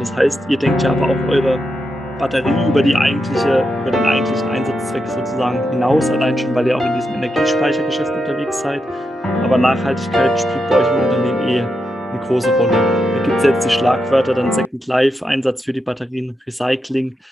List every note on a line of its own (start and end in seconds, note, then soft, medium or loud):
0.00 0.67 G2 soft
0.00 0.67 F3 soft
0.00 0.67 A3 soft
0.00 0.68 A#3 medium
0.66 2.46 D2 medium
0.66 2.47 C3 soft
0.66 2.47 F#3 soft
0.66 2.47 F4 medium
2.45 5.94 G2 soft
2.45 5.95 A#2 medium
2.45 5.95 F3 soft
2.45 5.95 G3 soft
3.35 3.89 A#3 soft
3.35 3.89 F4 soft
3.35 3.89 G4 soft
3.35 3.89 A#4 medium
3.93 4.76 A3 medium
3.93 4.76 D4 medium
3.93 4.64 F4 medium
3.93 4.76 A4 medium
4.66 5.27 F4 soft
5.08 5.77 D4 soft
5.52 5.96 C4 medium
5.90 9.28 C3 soft
5.90 9.30 A#3 soft
5.97 9.31 C4 soft
5.97 7.34 D#4 medium
6.80 7.32 F4 medium
6.80 7.32 F5 medium
7.36 8.16 D#4 soft
7.36 8.04 A#4 medium
7.36 8.16 C5 medium
7.36 8.16 D#5 medium
8.05 8.64 A#4 soft
8.47 9.13 G4 soft
8.88 9.46 F4 soft
9.24 12.68 G2 medium
9.24 12.68 F3 soft
9.35 10.95 A#3 medium
10.13 10.66 F4 medium
10.13 10.66 A#4 medium
10.13 10.66 D5 medium
10.13 10.66 F5 medium
10.71 11.52 D4 medium
10.71 11.52 A4 medium
10.71 11.52 A#4 medium
10.71 11.52 D5 medium
10.96 12.70 G3 soft
10.96 12.69 A#3 soft
10.96 12.42 C4 medium
12.43 12.71 C4 medium
12.43 12.71 C5 medium
12.69 14.65 G2 soft
12.69 14.42 F3 soft
12.69 13.28 A#3 soft
12.69 13.26 D4 medium
12.69 13.26 A4 medium
12.69 13.26 A#4 medium
12.69 13.25 D5 medium
13.29 14.61 A#3 medium
13.29 14.62 F4 medium
13.29 14.62 G4 medium
13.29 14.61 A#4 medium
14.43 14.65 F3 soft
14.43 14.65 G3 soft
14.43 14.65 A3 soft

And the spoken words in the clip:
Das heißt, ihr denkt ja aber auch eure Batterie über die eigentliche, über den eigentlichen Einsatzzweck sozusagen hinaus, allein schon, weil ihr auch in diesem Energiespeichergeschäft unterwegs seid. Aber Nachhaltigkeit spielt bei euch im Unternehmen eh eine große Rolle. Da gibt es jetzt die Schlagwörter dann Second Life, Einsatz für die Batterien, Recycling.